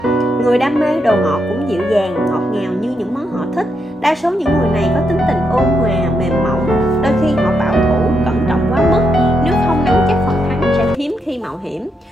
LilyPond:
<<
  \new Staff \with { instrumentName = "Grand piano" } { \time 6/8 \key b \minor \tempo 4. = 55 << { b'8 b'8 cis''8 d''4 cis''8 | b'2 r4 | \key e \minor d''8 e''8 fis''8 e''4 c''8 | a'8 c''8 d''8 dis''4 r8 |
e''8 fis''8 gis''8 fis''4 cis''8 | } \\ { <d' fis'>4. ais'4. | <d' fis'>2 r4 | g'4. g'4. | fis'4. fis'4. |
gis'4. ais'4. | } >> }
  \new Staff \with { instrumentName = "Grand piano" } { \clef bass \time 6/8 \key b \minor b,4. fis,4. | b,4. <fis b d'>4. | \key e \minor <e,, e,>8 b,8 g8 <e,, e,>8 c8 g8 | <d,, d,>8 a,8 fis8 <dis,, dis,>8 b,8 fis8 |
<e,, e,>8 b,8 gis8 <fis,, fis,>8 cis8 ais8 | }
>>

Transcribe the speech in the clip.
Người đam mê đồ ngọt cũng dịu dàng, ngọt ngào như những món họ thích. Đa số những người này có tính tình ôn hòa, mềm mỏng. Đôi khi họ bảo thủ, cẩn trọng quá mức. Nếu không nắm chắc phần thắng sẽ hiếm khi mạo hiểm.